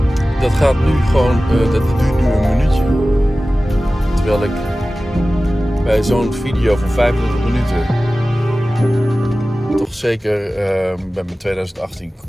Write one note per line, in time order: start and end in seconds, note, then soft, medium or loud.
0.00 0.16 D#2 loud
0.00 0.45 C3 medium
0.00 6.04 F3 medium
0.00 2.86 A#3 medium
0.00 0.46 C4 medium
0.00 7.86 C4 medium
0.00 0.47 D#4 medium
0.00 2.86 G4 loud
0.00 0.47 A#4 medium
0.62 2.86 D#2 loud
1.51 2.13 C3 medium
1.51 2.14 C4 medium
1.51 1.99 D#4 medium
1.56 2.00 A#4 medium
1.99 2.24 D#4 medium
1.99 2.24 C5 medium
2.26 2.44 G4 medium
2.26 2.44 D#5 medium
2.45 2.69 F5 medium
2.71 3.14 A#4 medium
2.71 3.14 G5 medium
2.88 4.22 F1 loud
2.88 4.09 F3 medium
2.88 6.05 G#3 medium
2.88 4.09 C4 medium
2.88 4.10 D#4 medium
2.88 6.05 F4 medium
2.93 2.99 G4 medium
2.99 4.14 G#4 loud
5.15 6.04 G#1 loud
5.15 5.76 F3 medium
5.15 5.77 C4 medium
5.15 5.78 D#4 medium
5.20 5.79 G#4 loud
6.06 7.54 A#2 medium
6.06 9.68 D3 medium
6.06 7.54 G#3 medium
6.06 9.68 G#3 medium
6.06 7.55 C4 medium
6.06 7.55 D4 medium
6.06 9.68 G4 loud
6.10 7.56 G4 loud
6.53 7.86 A#1 loud
7.90 9.67 A#2 loud
7.90 9.85 D5 medium
8.79 9.40 A#2 medium
8.79 9.41 G#3 medium
8.79 9.41 C4 medium
8.79 9.42 D4 medium
8.83 9.42 G4 loud
9.70 9.85 F3 medium
9.70 9.85 G3 medium
9.70 9.85 D4 medium
9.70 9.85 D#4 medium
9.70 9.85 F4 loud
9.74 9.85 G4 loud